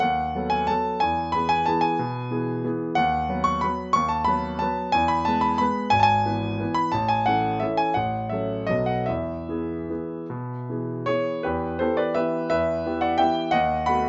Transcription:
grand piano
0.00 D#2 F#5
0.35 F#3 B3 A4
0.50 G#5
0.67 F#3 B3 A4 A5
1.00 E2 G#5
1.32 E3 B3 G#4 B5
1.49 G#5
1.66 E3 B3 G#4 A5
1.81 G#5
1.99 B2
2.31 E3 B3 G#4
2.64 E3 B3 G#4
2.95 D#2 F#5
3.29 F#3 B3 B4
3.44 C#6
3.61 F#3 B3 B4 B5
3.93 D#2 C#6
4.09 A5
4.25 F#3 B3 B4 B5
4.59 F#3 B3 B4 A5
4.92 E2 G#5
5.08 B5
5.25 G#3 B3 B4 A5
5.41 B5
5.58 G#3 B3 B4 B5
5.90 G#1 G#5
6.00 G#5 A5
6.26 E3 B3 B4
6.59 E3 B3 B4
6.74 B5
6.92 A1 A5
7.09 G#5
7.26 E3 C#4 A4 F#5
7.60 E3 C#4 A4 E5
7.77 G#5
7.94 A1 F#5
8.29 F#3 C#4 A4 E5
8.67 B1 F#3 B3 A4 D#5
8.86 F#5
9.06 E2 E5
9.49 E3 B3 G#4
9.90 E3 B3 G#4
10.30 B2
10.70 E3 B3 G#4
11.06 E3 B3 G#4 C#5
11.43 E2 G4 B4
11.79 E3 B3 G4 A4 C5
11.97 B4 D5
12.15 E3 B3 G4 B4 E5
12.50 E2 B4 E5
12.86 E3 B3 G4
13.01 D5 F#5
13.18 E3 B3 G4 E5 G5
13.51 D#2 D#5 F#5
13.86 A3 B3 F#4 F#5 B5

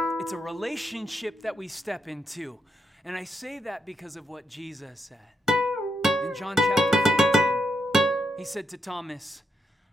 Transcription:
koto
Already playing: E4 B4 C#5
1.23 D#4
1.46 D4
1.69 C#4
5.48 B4
5.83 G4
6.04 C#5
6.35 B4
6.57 B4
6.77 C#5
6.93 B4
7.05 B4
7.19 C#5
7.34 B4
7.95 C#5

